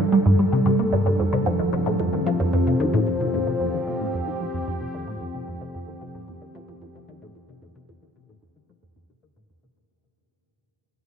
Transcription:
Already playing: analog synth pad G3 D4 A4 A#4
0.12 synth arpeggio sound G3
0.26 synth arpeggio sound G2
0.39 synth arpeggio sound G3
0.53 synth arpeggio sound C3
0.66 synth arpeggio sound C3
0.79 synth arpeggio sound A#3
0.93 synth arpeggio sound G2
1.06 synth arpeggio sound G2
1.19 synth arpeggio sound F2, analog synth pad F3
1.33 synth arpeggio sound C3
1.46 synth arpeggio sound F2
1.59 synth arpeggio sound D#3
1.67 analog synth pad C4
1.73 synth arpeggio sound C3
1.86 synth arpeggio sound A2
2.00 synth arpeggio sound F2
2.05 analog synth pad G4
2.13 synth arpeggio sound D#3
2.27 synth arpeggio sound F3
2.40 synth arpeggio sound F2
2.53 synth arpeggio sound F2
2.67 synth arpeggio sound C3
2.80 synth arpeggio sound D#3
2.94 synth arpeggio sound A2
3.07 synth arpeggio sound F2
3.20 synth arpeggio sound C3
3.34 synth arpeggio sound F2
3.47 synth arpeggio sound C3
3.61 synth arpeggio sound F2
3.74 synth arpeggio sound D#3
3.87 synth arpeggio sound C3
4.01 synth arpeggio sound A2
4.14 synth arpeggio sound F2
4.27 synth arpeggio sound D#3
4.41 synth arpeggio sound F3
4.54 synth arpeggio sound F2
4.67 synth arpeggio sound F2
4.81 synth arpeggio sound C3
4.94 synth arpeggio sound D#3
5.08 synth arpeggio sound A2
5.21 synth arpeggio sound F2
5.34 synth arpeggio sound C3
5.48 synth arpeggio sound F2
5.61 synth arpeggio sound C3
5.75 synth arpeggio sound F2
5.88 synth arpeggio sound D#3
6.02 synth arpeggio sound C3
6.15 synth arpeggio sound A2
6.28 synth arpeggio sound F2
6.42 synth arpeggio sound D#3
6.55 synth arpeggio sound F3
6.68 synth arpeggio sound F2
6.82 synth arpeggio sound F2
6.95 synth arpeggio sound C3
7.09 synth arpeggio sound D#3
7.22 synth arpeggio sound A2
7.35 synth arpeggio sound F2
7.49 synth arpeggio sound C3
7.62 synth arpeggio sound F2
7.75 synth arpeggio sound C3
7.89 synth arpeggio sound F2
8.02 synth arpeggio sound D#3
8.16 synth arpeggio sound C3
8.29 synth arpeggio sound A2
8.43 synth arpeggio sound F2
8.56 synth arpeggio sound D#3
8.69 synth arpeggio sound F3
8.83 synth arpeggio sound F2
8.96 synth arpeggio sound F2
9.10 synth arpeggio sound C3
9.23 synth arpeggio sound D#3
9.36 synth arpeggio sound A2
9.50 synth arpeggio sound F2
9.63 synth arpeggio sound C3

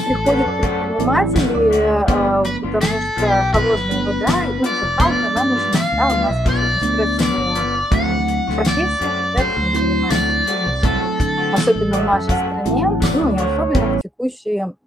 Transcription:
Already playing: tine electric piano F#3 A3 C4 E4, overdriven electric guitar A4
0.10 fingered electric bass A1
0.25 clean electric guitar F#3 A3 C4 F#4 B4, closed hi-hat
0.46 fingered electric bass F#2, clean electric guitar D5, muted clean electric guitar stroke
0.61 clean electric guitar F#3 A3 C4 F#4, kick, closed hi-hat
0.82 muted clean electric guitar stroke
0.98 fingered electric bass A1, tine electric piano F#3 A3 C4 E4, muted clean electric guitar stroke, closed hi-hat
1.34 clean electric guitar F#3 A3 C4 F#4, kick, snare, closed hi-hat, tambourine
1.55 fingered electric bass D2, clean electric guitar D5, muted clean electric guitar stroke
1.70 clean electric guitar F#3 A3 C4 F#4, closed hi-hat
1.91 muted clean electric guitar stroke
2.07 fingered electric bass G1, tine electric piano F3 A3 B3 D4, clean electric guitar F3 B3 D4 F4 D5, kick, closed hi-hat
2.28 muted clean electric guitar stroke
2.43 overdriven electric guitar B4, muted clean electric guitar stroke, closed hi-hat
2.63 fingered electric bass G1, clean electric guitar B3 D4 F4
2.80 overdriven electric guitar A4, muted clean electric guitar stroke, snare, closed hi-hat, tambourine
3.16 fingered electric bass B1, clean electric guitar F3 B3 D4 F4, closed hi-hat
3.32 overdriven electric guitar G4
3.37 muted clean electric guitar stroke
3.53 clean electric guitar F3 B3 D4 F4, overdriven electric guitar B4, kick, closed hi-hat
3.73 fingered electric bass G1, muted clean electric guitar stroke, snare
3.90 tine electric piano F3 A3 B3 D4, muted clean electric guitar stroke, closed hi-hat
4.26 fingered electric bass G1, clean electric guitar F3 B3 D4 F4, snare, closed hi-hat, tambourine
4.47 muted clean electric guitar stroke
4.63 clean electric guitar F3 B3 D4 F4, overdriven electric guitar D5, closed hi-hat
4.83 fingered electric bass F1, muted clean electric guitar stroke
4.98 clean electric guitar F3 B3 D4 F4, tine electric piano F3 A3 B3 D4, overdriven electric guitar D5, kick, closed hi-hat
5.19 muted clean electric guitar stroke
5.35 fingered electric bass G2, muted clean electric guitar stroke, closed hi-hat
5.55 clean electric guitar B3 D4 F4, snare
5.73 overdriven electric guitar F5, muted clean electric guitar stroke, muted fingered electric bass stroke, snare, closed hi-hat, tambourine
5.92 fingered electric bass D2
6.08 clean electric guitar F3 B3 D4 F4, closed hi-hat
6.26 fingered electric bass B1, overdriven electric guitar E5, muted clean electric guitar stroke
6.45 clean electric guitar F3 B3 D4 F4, overdriven electric guitar D5, kick, closed hi-hat
6.65 muted clean electric guitar stroke
6.81 fingered electric bass D2, tine electric piano F3 A3 B3 D4, muted clean electric guitar stroke, closed hi-hat
7.18 clean electric guitar F3 B3 D4 F4, snare, closed hi-hat, tambourine
7.22 overdriven electric guitar D5
7.38 fingered electric bass G1, muted clean electric guitar stroke
7.55 clean electric guitar F3 B3 D4 F4, closed hi-hat
7.74 muted clean electric guitar stroke
7.90 fingered electric bass D2, tine electric piano F#3 A3 C4 E4, clean electric guitar F#3 A3 C4 F#4, overdriven electric guitar F#5, kick, closed hi-hat
8.12 muted clean electric guitar stroke
8.28 muted clean electric guitar stroke, closed hi-hat
8.47 fingered electric bass D2, clean electric guitar A3 C4 F#4, snare
8.64 overdriven electric guitar D5, muted clean electric guitar stroke, snare, closed hi-hat, tambourine
8.99 fingered electric bass F#2, clean electric guitar F#3 A3 C4 F#4, closed hi-hat
9.20 muted clean electric guitar stroke
9.36 clean electric guitar F#3 A3 C4 F#4, overdriven electric guitar C5, kick, closed hi-hat
9.57 fingered electric bass D2, muted clean electric guitar stroke
9.72 tine electric piano F#3 A3 C4 E4, muted clean electric guitar stroke, closed hi-hat
9.76 overdriven electric guitar C5
10.09 fingered electric bass D2, clean electric guitar F#3 A3 C4 F#4, overdriven electric guitar D5, snare, closed hi-hat, tambourine
10.30 muted clean electric guitar stroke
10.46 clean electric guitar F#3 A3 C4 F#4, closed hi-hat
10.66 fingered electric bass C2, muted clean electric guitar stroke
10.82 clean electric guitar F#3 A3 C4 F#4, tine electric piano F#3 A3 C4 E4, overdriven electric guitar A4, kick, closed hi-hat
11.03 muted clean electric guitar stroke
11.18 fingered electric bass D3, muted clean electric guitar stroke, kick, closed hi-hat
11.38 clean electric guitar A3 C4 F#4
11.55 muted clean electric guitar stroke, muted fingered electric bass stroke, snare, closed hi-hat, tambourine
11.76 fingered electric bass A1
11.91 clean electric guitar F#3 A3 C4 F#4 E5, closed hi-hat
12.12 fingered electric bass F#2, muted clean electric guitar stroke
12.28 clean electric guitar F#3 A3 C4 F#4, kick, closed hi-hat
12.32 clean electric guitar F#5
12.48 muted clean electric guitar stroke
12.64 fingered electric bass A1, tine electric piano F#3 A3 C4 E4, muted clean electric guitar stroke, closed hi-hat
13.00 clean electric guitar F#3 A3 C4 F#4 D5, kick, snare, closed hi-hat, tambourine
13.21 fingered electric bass D2, muted clean electric guitar stroke
13.37 clean electric guitar F#3 A3 C4 F#4 C#5, closed hi-hat
13.57 muted clean electric guitar stroke
13.74 fingered electric bass A1, clean electric guitar E3 A3 C#4 G4, tine electric piano G3 B3 C#4 E4, kick, closed hi-hat
13.94 muted clean electric guitar stroke

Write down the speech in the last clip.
приходят предприниматели, э, потому что холодная вода, ну, закалка, она нужна, да, у нас высокострессовая профессия, да, если мы занимаемся бизнесом, особенно в нашей стране, ну и особенно в текущие